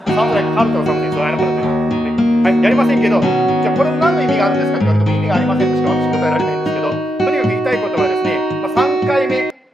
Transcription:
\new Staff \with { instrumentName = "Steel-string acoustic guitar" } { \time 3/4 \key ees \minor \tempo 4 = 114 << { <ees bes ees' ges'>4 bes8 ges'8 ees'8 ges'8 | r4 bes8 ges'8 ees'8 ges'8 | <dis b cis' fis'>4 b8 fis'8 cis'8 fis'8 | r4 ces'8 ges'8 ees'8 bes'8 |
ges'8 ees'4 ges'4 ees'8 | ges'8 ees'4 ges'4 ees'8 | } \\ { ees,8 ees2~ ees8 | ees,8 ees2~ ees8 | b,8 dis2~ dis8 | aes,8 ees2~ ees8 |
ees,4 ees4 bes,4 | ees,4 ees4 bes,4 | } >> }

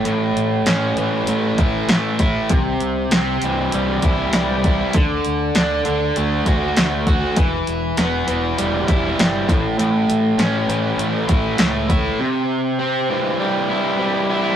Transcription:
<<
  \new Staff \with { instrumentName = "Distorted electric guitar" } { \time 4/4 \key a \dorian \tempo 4 = 99 a,4 cis'8 e8 a8 e'8 a8 e'8 | c4 c'8 e8 g8 e'8 g8 e'8 | d4 d'8 d8 a8 fis'8 a8 fis'8 | e4 b8 e8 g8 e'8 g8 a,8 |
a,4 cis'8 e8 a8 e'8 a8 e'8 | c4 c'8 e8 g8 e'8 g8 e'8 | }
  \new Staff \with { instrumentName = "Fingered electric bass" } { \clef bass \time 4/4 \key a \dorian a,,8 a,,8 a,,8 a,,8 a,,8 a,,8 a,,4 | c,8 c,8 c,8 c,8 c,8 c,8 c,4 | d,8 d,8 d,8 d,8 d,8 d,8 d,4 | e,,8 e,,8 e,,8 e,,8 e,,8 e,,8 g,,8 a,,8 |
a,,8 a,,8 a,,8 a,,8 a,,8 a,,8 cis,4 | r1 | }
  \new DrumStaff \with { instrumentName = "Drums" } \drummode { \time 4/4 hh8 hh8 <hh sn>8 hh8 hh8 <hh bd>8 <hh sn>8 <hh bd sn>8 | <hh bd>8 hh8 <hh sn>8 hh8 hh8 <hh bd>8 <hh sn>8 <hh bd>8 | <hh bd>8 hh8 <hh sn>8 hh8 hh8 <hh bd>8 <hh sn>8 <hh bd>8 | <hh bd>8 hh8 <hh sn>8 hh8 hh8 <hh bd>8 <hh sn>8 <hh bd sn>8 |
hh8 hh8 <hh sn>8 hh8 hh8 <hh bd>8 <hh sn>8 <hh bd>8 | r4 r4 r4 r4 | }
>>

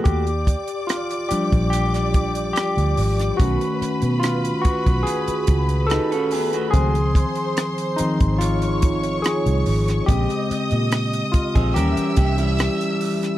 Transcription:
<<
  \new Staff \with { instrumentName = "String section" } { \time 4/4 \key ees \mixolydian \tempo 4 = 72 <d'' d'''>1 | <b' b''>1 | <c'' c'''>2 <des'' des'''>2 | <ees'' ees'''>2 <fes'' fes'''>2 | }
  \new Staff \with { instrumentName = "Clean electric guitar" } { \time 4/4 \key ees \mixolydian <a fis'>16 r2. r8. | r2. <dis' b'>16 <cis' a'>16 <b aes'>16 <a fis'>16~ | <a fis'>16 r2. r8. | r4. r16 <c' aes'>16 <des' bes'>8 <bes g'>16 <g fes'>4~ <g fes'>16 | }
  \new Staff \with { instrumentName = "Tine electric piano" } { \time 4/4 \key ees \mixolydian g'4 f'8 g'8 g'4 g'4 | fis'4 f'8 fis'8 aes'4 a'8. r16 | aes'4. ees'8 f'4 aes'4 | g'4. f'8 g'4. r8 | }
  \new Staff \with { instrumentName = "Tine electric piano" } { \clef bass \time 4/4 \key ees \mixolydian r4. <f g d'>4. r4 | <dis a cis'>8 r2. r8 | <ees f c'>4. <ees f c'>8 r2 | <des aes c'>2 <fes g des'>4. r8 | }
  \new Staff \with { instrumentName = "Fingered electric bass" } { \clef bass \time 4/4 \key ees \mixolydian ees,8. r4 bes,,4~ bes,,16 r16 d,16 aes,,8 | b,,16 r8 b,8. r16 b,,16 r8 cis,8. r8. | des,8. r4 aes,,4~ aes,,16 r16 c,16 aes,,8 | bes,,16 r8 bes,8. r16 bes,,16 ees,16 r16 c,8. r8. | }
  \new DrumStaff \with { instrumentName = "Drums" } \drummode { \time 4/4 <hh bd>16 hh16 <hh bd>16 hh16 <hh ss>16 hh16 hh16 <hh bd>16 hh16 <hh ss>16 <hh bd>16 hh16 <hh ss>16 hh16 hho16 <hh ss>16 | <hh bd>16 hh16 hh16 hh16 <hh ss>16 hh16 <hh bd>16 <hh bd>16 hh16 hh16 <hh bd>16 hh16 <hh ss>16 hh16 hho16 hh16 | <hh bd>16 hh16 <hh bd>16 hh16 <hh ss>16 hh16 hh16 <hh bd>16 hh16 hh16 <hh bd>16 hh16 <hh ss>16 hh16 hho16 <hh ss>16 | <hh bd>16 hh16 hh16 hh16 <hh ss>16 hh16 <hh bd>16 <hh bd>16 hh16 hh16 <hh bd>16 hh16 <hh ss>16 hh16 hho16 <hh ss>16 | }
>>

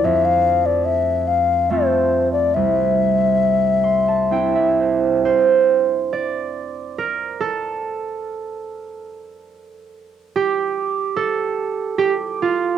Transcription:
<<
  \new Staff \with { instrumentName = "Flute" } { \time 3/4 \key c \major \tempo 4 = 71 e''16 f''8 d''16 e''8 f''8 c''8. d''16 | e''2~ e''8 r8 | r2. | r2. |
r2. | }
  \new Staff \with { instrumentName = "Harp" } { \time 3/4 \key c \major << { r2. | r4. c'''16 a''16 g''16 e''16 c''8 | c''4 d''4 bes'8 a'8~ | a'2~ a'8 r8 |
g'4 a'4 g'8 f'8 | } \\ { f,2 <a c' f'>4 | c,2 <c' d' e'>4 | r2. | r2. |
r2. | } >> }
>>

